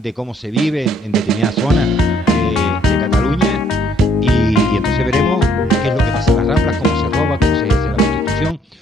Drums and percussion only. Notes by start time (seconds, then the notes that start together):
0.56 snare
0.86 snare
1.14 snare
1.29 snare
1.43 snare
1.57 snare
1.70 kick, crash
1.99 kick, closed hi-hat
2.27 snare, closed hi-hat
2.56 closed hi-hat
2.84 kick, closed hi-hat
3.13 kick, closed hi-hat
3.42 snare, closed hi-hat
3.71 closed hi-hat
3.99 kick, closed hi-hat
4.28 kick, closed hi-hat
4.57 snare, closed hi-hat
4.85 closed hi-hat
5.13 closed hi-hat
5.42 kick, closed hi-hat
5.71 snare, closed hi-hat
5.99 kick, open hi-hat
6.15 snare
6.27 kick, closed hi-hat
6.57 kick, closed hi-hat
6.71 snare
6.85 snare, closed hi-hat
7.13 closed hi-hat
7.42 kick, closed hi-hat
7.70 kick, closed hi-hat
7.99 snare, closed hi-hat
8.28 snare, closed hi-hat
8.44 snare